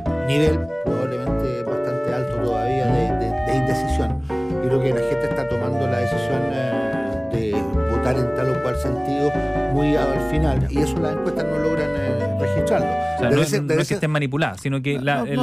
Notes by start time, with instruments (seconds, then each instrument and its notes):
0.06 upright bass E2, grand piano B3 D4 E4, flute B4, vibraphone E5, high conga
0.46 upright bass E2, grand piano B3 D4 E4, high conga
0.68 flute B4, vibraphone D5
0.86 upright bass A1, grand piano A3 C#4 E4, flute A4, vibraphone C#5, high conga
1.26 upright bass A1, grand piano A3 C#4 E4, flute A4, vibraphone C#5, high conga
1.66 grand piano C#3 E4 F#4, flute A4, vibraphone D5, high conga
1.88 high conga
2.08 high conga
2.27 upright bass A1, high conga
2.37 grand piano C#4 E4 F#4
2.48 flute D5, vibraphone F#5, high conga
2.69 high conga
2.88 upright bass A1, grand piano C#4 E4 A4, high conga
3.09 grand piano C#4 E4 F#4, high conga
3.29 flute D#5, vibraphone G5, high conga
3.49 grand piano C4 D#4 G4, high conga
3.69 grand piano C4 D#4 G4, high conga
3.89 upright bass D2
4.10 high conga, low conga
4.30 grand piano C4 F#4 A#4, high conga
4.50 upright bass G1, flute F#4, vibraphone C5, high conga
4.70 grand piano C4 F#4 A#4, high conga
4.90 grand piano A#3 F4 A#4, flute A#4, vibraphone D5, high conga
5.11 high conga
5.31 high conga
5.51 upright bass G2, high conga
5.61 grand piano A#3 F4 A4
5.72 flute D5, vibraphone F5, high conga
5.92 high conga
6.11 upright bass A2, grand piano A#3 F4 A4, high conga
6.32 grand piano A#3 F4 A4, high conga
6.53 flute C#5, vibraphone E5, high conga
6.72 grand piano B3 C#4 G4, high conga
6.92 grand piano B3 C#4 G4, high conga
7.13 upright bass E2
7.33 high conga, low conga
7.53 grand piano B3 C#4 G4, high conga
7.73 upright bass D2, flute A4, vibraphone C#5, high conga
7.93 grand piano B3 C#4 G4, high conga
8.13 grand piano C#3 E4 F#4, flute A4, vibraphone D5, high conga
8.35 high conga
8.55 high conga
8.74 upright bass D2, high conga
8.84 grand piano C#4 E4 F#4
8.95 flute D5, vibraphone F#5, high conga
9.15 high conga
9.34 upright bass G#1, grand piano C#4 E4 F#4, high conga
9.55 grand piano C#4 E4 F#4, high conga
9.76 flute D#5, vibraphone G#5
9.95 grand piano A#3 C4 F#4, high conga
10.15 grand piano A#3 C4 F4, high conga
10.35 upright bass C2
10.56 high conga, low conga
10.76 grand piano A#3 C4 G#4, high conga, low conga
10.96 upright bass G1, flute G#4, vibraphone C5, high conga
11.16 grand piano A#3 C4 F#4, high conga
11.36 grand piano A3 B3 E4, flute B4, vibraphone D5, high conga
11.57 high conga
11.77 high conga
11.97 upright bass G2, high conga
12.07 grand piano A3 B3 D4
12.17 flute B4, vibraphone E5, high conga
12.38 flute B4, vibraphone D5, high conga
12.58 upright bass E2, grand piano A3 B3 D4, high conga
12.77 grand piano A3 B3 G4, flute D5, vibraphone F#5, high conga
12.99 high conga
13.18 grand piano G3 D4 F#4, flute C#5, vibraphone E5, high conga